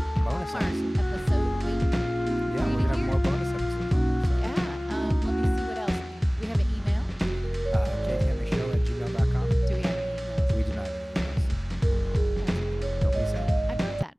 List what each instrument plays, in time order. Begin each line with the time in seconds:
Already playing: upright bass D2, flugelhorn A4
0.16 kick, snare
0.30 flugelhorn G#4, ride
0.49 ride
0.60 upright bass E2, vibraphone A3 C#4 E4 F#4, snare, hi-hat pedal, ride
0.95 upright bass F1, flugelhorn F#4, kick, ride
1.16 snare
1.27 upright bass F#1, vibraphone A#3 C#4 F4 G4, flugelhorn G#4, kick, ride
1.35 vibraphone G#4
1.60 flugelhorn F4, ride
1.80 kick, snare, ride
1.92 upright bass A#1, snare, hi-hat pedal, ride
2.25 vibraphone A#3 C4 D#4 G4, ride
2.47 muted upright bass stroke
2.58 upright bass G#1, vibraphone A#3 C4 D#4 G4, flugelhorn D#4, ride
2.79 kick, snare
2.93 flugelhorn F4, ride
3.12 kick, ride
3.24 upright bass C2, snare, hi-hat pedal, ride
3.58 upright bass A#1, ride
3.80 snare
3.90 upright bass B1, vibraphone A#3 C#4 D#4 F#4, flugelhorn F#4, kick, ride
4.24 flugelhorn F4, kick, ride
4.44 snare, ride
4.56 upright bass C#2, snare, hi-hat pedal, ride
4.89 vibraphone A3 C#4 E4 F#4, flugelhorn D#4, ride
5.10 muted upright bass stroke, kick, ride
5.22 upright bass D2, vibraphone A3 C#4 E4 F#4, flugelhorn F#4, ride
5.43 kick, snare
5.58 ride
5.76 ride
5.88 upright bass E2, snare, hi-hat pedal, ride
6.22 kick, ride
6.43 snare, ride
6.55 upright bass F#1, kick, ride
6.87 kick, ride
7.09 snare
7.20 upright bass F1, vibraphone F#4, snare, hi-hat pedal, ride
7.43 vibraphone A#4
7.54 ride
7.65 vibraphone C#5
7.74 kick, ride
7.85 upright bass G#1, vibraphone D5, ride
8.07 vibraphone C5, snare
8.21 kick, ride
8.31 vibraphone A#4
8.52 upright bass A#1, vibraphone G#4, snare, hi-hat pedal, ride
8.73 kick
8.86 ride
8.97 vibraphone G4
9.06 snare, ride
9.19 upright bass B1, vibraphone G#4, kick, ride
9.41 vibraphone A#4
9.51 kick, ride
9.62 vibraphone C#5
9.73 snare
9.83 snare, hi-hat pedal, ride
10.18 ride
10.38 kick, ride
10.49 upright bass D2, kick, ride
10.71 snare
10.85 ride
11.16 upright bass C#2, snare, hi-hat pedal, ride
11.37 kick
11.49 upright bass F1, ride
11.70 snare, ride
11.82 upright bass F#1, vibraphone A#4, kick, ride
12.15 vibraphone G#4, kick, ride
12.36 snare
12.47 upright bass F1, snare, hi-hat pedal, ride
12.82 vibraphone C#5, ride
13.01 kick, ride
13.13 upright bass G#1, vibraphone D#5, ride
13.34 vibraphone F5, snare
13.48 vibraphone D#5, kick, ride
13.79 upright bass G1, vibraphone D5, snare, hi-hat pedal, ride